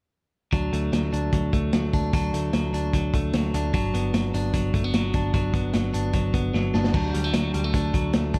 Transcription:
0.53 0.69 D2 medium
0.53 0.92 F#3 medium
0.53 1.12 D4 medium
0.53 kick medium
0.53 closed hi-hat medium
0.73 0.89 D2 medium
0.73 1.52 A3 medium
0.73 closed hi-hat medium
0.92 1.09 D2 medium
0.92 1.33 F#3 medium
0.92 snare medium
0.92 closed hi-hat medium
1.13 1.29 D2 medium
1.13 1.93 D4 medium
1.13 closed hi-hat medium
1.33 1.49 D2 medium
1.33 1.73 F#3 soft
1.33 kick medium
1.33 closed hi-hat medium
1.53 1.70 D2 medium
1.53 2.33 A3 medium
1.53 kick medium
1.53 closed hi-hat medium
1.73 1.90 D2 medium
1.73 2.13 F#3 medium
1.73 snare medium
1.73 closed hi-hat medium
1.93 2.10 D2 medium
1.93 2.14 D4 medium
1.93 kick medium
1.93 closed hi-hat medium
2.13 2.30 D2 medium
2.13 2.53 F#3 medium
2.13 2.73 D4 medium
2.13 kick medium
2.13 closed hi-hat medium
2.33 2.50 D2 medium
2.33 3.13 A3 medium
2.33 closed hi-hat medium
2.53 2.70 D2 medium
2.53 2.94 F#3 medium
2.53 snare medium
2.53 closed hi-hat medium
2.73 2.90 D2 medium
2.73 3.54 D4 medium
2.73 closed hi-hat medium
2.93 3.10 D2 medium
2.93 3.34 F#3 medium
2.93 kick medium
2.93 closed hi-hat medium
3.14 3.30 D2 medium
3.14 3.78 A3 medium
3.14 kick medium
3.14 closed hi-hat medium
3.33 3.50 D2 medium
3.33 3.73 F#3 medium
3.33 snare loud
3.33 closed hi-hat medium
3.54 3.70 D2 medium
3.54 3.74 D4 medium
3.54 closed hi-hat medium
3.74 3.90 G1 medium
3.74 4.14 F#3 medium
3.74 4.34 D4 medium
3.74 kick medium
3.74 closed hi-hat medium
3.94 4.10 G1 medium
3.94 4.74 B3 medium
3.94 closed hi-hat medium
4.14 4.30 G1 medium
4.14 4.53 F#3 medium
4.14 snare medium
4.14 closed hi-hat medium
4.34 4.50 G1 medium
4.34 5.14 D4 medium
4.34 closed hi-hat medium
4.54 4.70 G1 medium
4.54 4.94 F#3 medium
4.54 kick medium
4.54 closed hi-hat medium
4.74 4.90 G1 medium
4.74 4.84 A3 medium
4.74 kick medium
4.74 closed hi-hat medium
4.84 5.52 B3 soft
4.94 5.10 G1 medium
4.94 5.34 F#3 medium
4.94 snare loud
4.94 closed hi-hat medium
5.14 5.31 G1 medium
5.14 5.34 D4 medium
5.14 kick medium
5.14 closed hi-hat medium
5.34 5.50 G1 medium
5.34 5.73 F#3 medium
5.34 5.93 D4 medium
5.34 kick medium
5.34 closed hi-hat medium
5.54 5.70 G1 medium
5.54 6.33 B3 medium
5.54 kick medium
5.54 closed hi-hat medium
5.74 5.91 G1 medium
5.74 6.14 F#3 medium
5.74 snare medium
5.74 closed hi-hat medium
5.94 6.10 G1 medium
5.94 6.74 D4 medium
5.94 closed hi-hat medium
6.13 6.30 G1 medium
6.13 6.54 F#3 medium
6.13 kick medium
6.13 closed hi-hat medium
6.34 6.51 G1 medium
6.34 6.98 B3 medium
6.34 kick medium
6.34 closed hi-hat medium
6.54 6.71 G1 medium
6.54 6.94 F#3 medium
6.54 snare soft
6.74 6.91 G1 medium
6.74 6.94 D4 medium
6.74 snare medium
6.84 snare medium
6.94 7.10 D2 medium
6.94 7.33 F#3 medium
6.94 7.73 D4 medium
6.94 kick medium
6.94 crash medium
7.14 7.31 D2 medium
7.14 7.24 G3 medium
7.14 closed hi-hat medium
7.24 7.54 A3 soft
7.33 7.51 D2 medium
7.33 7.94 F#3 medium
7.33 snare medium
7.33 closed hi-hat medium
7.54 7.71 D2 medium
7.54 7.64 G3 medium
7.54 closed hi-hat medium
7.64 8.13 A3 soft
7.74 7.91 D2 medium
7.74 8.34 D4 medium
7.74 kick medium
7.74 closed hi-hat medium
7.94 8.10 D2 medium
7.94 8.39 F#3 medium
7.94 kick medium
7.94 closed hi-hat medium
8.13 8.31 D2 medium
8.13 8.39 A3 medium
8.13 snare loud
8.13 closed hi-hat medium
8.34 8.39 D2 medium
8.34 8.39 D4 medium
8.34 kick medium
8.34 open hi-hat medium

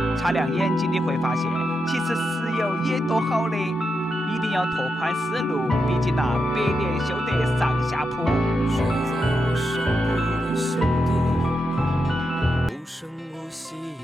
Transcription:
0.00 0.13 A1 medium
0.00 0.22 E3 medium
0.00 0.23 A3 medium
0.00 0.24 B3 medium
0.00 0.29 C#4 medium
0.00 0.26 G4 medium
0.00 0.58 G4 medium
0.00 2.80 B4 medium
0.00 0.56 A5 medium
0.00 0.58 C#6 medium
0.00 0.26 E6 medium
0.00 0.27 E7 medium
0.27 0.55 E3 medium
0.27 0.60 A3 soft
0.27 0.59 B3 soft
0.27 0.61 C#4 soft
0.31 0.62 G4 medium
0.56 2.78 E3 medium
0.56 2.79 G#3 medium
0.56 2.81 E4 medium
0.56 2.82 G#5 medium
0.56 1.20 B5 loud
0.61 2.80 B3 medium
0.61 2.81 D4 medium
0.61 1.21 B6 medium
0.65 2.82 F#4 medium
1.25 1.53 D6 medium
1.25 1.54 D7 medium
1.55 1.85 E6 medium
1.55 1.85 E7 medium
1.87 2.05 F#6 medium
1.87 2.06 F#7 medium
2.07 2.18 E6 medium
2.07 2.19 E7 medium
2.19 2.48 F#6 medium
2.19 2.49 F#7 medium
2.53 2.81 D6 medium
2.53 2.82 D7 medium
2.80 5.33 E3 medium
2.80 5.34 A3 medium
2.84 5.35 C#4 medium
2.84 5.37 D4 medium
2.84 5.69 F#4 medium
2.84 5.69 A4 medium
2.84 5.69 A5 medium
2.89 5.38 F#4 medium
3.18 3.77 C#6 medium
3.18 3.77 C#7 medium
3.81 4.09 E6 medium
3.81 4.09 E7 medium
4.11 4.40 F#6 medium
4.11 4.40 F#7 medium
4.43 4.61 F#6 medium
4.43 4.61 F#7 medium
4.63 4.74 E6 medium
4.63 4.75 E7 medium
4.75 5.04 F#6 medium
4.75 5.05 F#7 medium
5.06 5.35 D6 medium
5.06 5.36 D7 medium
5.38 5.70 E3 medium
5.38 5.67 A3 soft
5.38 5.71 C#4 soft
5.38 5.72 D4 soft
5.42 5.72 F#4 medium
5.66 8.20 D3 medium
5.66 8.21 A3 medium
5.66 6.30 B5 loud
5.70 6.19 B1 loud
5.70 8.22 B3 medium
5.70 8.23 C#4 medium
5.70 5.97 D4 loud
5.70 8.24 F#4 medium
5.70 5.97 F#4 loud
5.70 5.97 A4 loud
5.70 12.69 B4 medium
5.70 10.78 A5 medium
5.70 8.24 D6 medium
5.70 6.31 B6 medium
5.75 8.24 F#4 medium
6.23 6.34 B1 medium
6.23 6.34 D4 medium
6.23 6.33 F#4 medium
6.23 6.34 B4 medium
6.34 7.27 D4 loud
6.34 7.27 F#4 loud
6.34 7.27 A4 loud
6.34 6.63 D6 medium
6.34 6.64 D7 medium
6.67 6.96 D2 medium
6.67 6.96 E6 medium
6.67 6.97 E7 medium
7.00 7.17 F#6 medium
7.00 7.17 F#7 medium
7.19 7.30 E6 medium
7.19 7.30 E7 medium
7.31 7.79 B1 medium
7.31 7.60 F#6 medium
7.31 7.60 F#7 medium
7.62 7.91 D6 medium
7.62 7.92 D7 medium
8.22 10.43 E3 medium
8.22 10.45 A3 medium
8.26 8.74 A1 loud
8.26 10.46 B3 medium
8.26 8.35 C4 soft
8.26 8.52 C#4 loud
8.26 8.52 E4 loud
8.26 10.79 G4 medium
8.26 8.52 A4 loud
8.26 8.86 C#6 medium
8.26 10.79 C#6 medium
8.26 8.87 C#7 medium
8.30 10.48 G4 medium
8.34 10.50 C#4 medium
8.77 8.90 A1 medium
8.77 8.87 E4 medium
8.77 8.87 G4 medium
8.77 8.87 B4 medium
8.90 9.51 C#4 loud
8.90 9.51 E4 loud
8.90 9.51 G4 loud
8.90 9.19 E6 medium
8.90 9.19 E7 medium
9.22 9.52 B1 medium
9.22 9.51 F#6 medium
9.22 9.51 F#7 medium
9.55 9.72 G6 medium
9.55 9.73 G7 medium
9.72 9.83 E4 medium
9.72 9.83 G4 medium
9.72 9.83 B4 medium
9.72 9.85 F#6 medium
9.72 9.85 F#7 medium
9.86 10.34 A1 medium
9.86 10.15 G6 medium
9.86 10.15 G7 medium
10.07 10.14 C#4 medium
10.07 10.14 E4 medium
10.07 10.14 A4 medium
10.17 10.46 E6 medium
10.17 10.47 E7 medium
10.48 10.77 E3 medium
10.48 10.82 A3 soft
10.48 10.81 B3 soft
10.48 10.83 C#4 soft
10.52 10.83 G4 medium
10.78 12.69 E3 medium
10.78 12.69 G#3 medium
10.78 11.41 B5 loud
10.78 11.42 B6 medium
10.82 11.30 E1 loud
10.82 12.69 B3 medium
10.82 12.69 D4 medium
10.82 12.69 E4 medium
10.82 12.69 G#5 medium
10.86 12.69 F#4 medium
11.34 11.45 E1 loud
11.44 11.74 D6 medium
11.44 11.74 D7 medium
11.77 12.07 F#1 medium
11.77 12.06 E6 medium
11.77 12.07 E7 medium
12.10 12.27 F#6 medium
12.10 12.28 F#7 medium
12.29 12.40 E6 medium
12.29 12.41 E7 medium
12.42 12.69 E1 loud
12.42 12.69 F#6 medium
12.42 12.69 F#7 medium

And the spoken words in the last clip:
擦亮眼睛，你会发现，其实石油也多好的。一定要拓宽思路，毕竟那百年修得上下铺。睡在我上铺的兄弟。无声无息